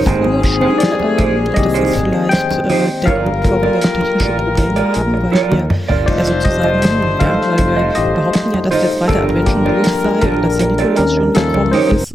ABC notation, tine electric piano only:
X:1
M:4/4
L:1/8
Q:1/4=80
K:Gm
V:1 name="Tine electric piano"
[Ec]2 [Gd]2 [Ge]2 [cg]2 | [Bf]2 z6 | [Fd] [Ge]2 [Af]2 [Ge]2 [Ec] | [DA] [B,G]2 [DB]2 [^CB]2 [E=c] |]
V:2 name="Tine electric piano"
[_A,B,C]4 [E,B,C] z3 | z [B,FA]6- [B,FA] | [G,A,E]3 [G,A,E] z4 | z [F,G,D] z4 [F,G,_D]2 |]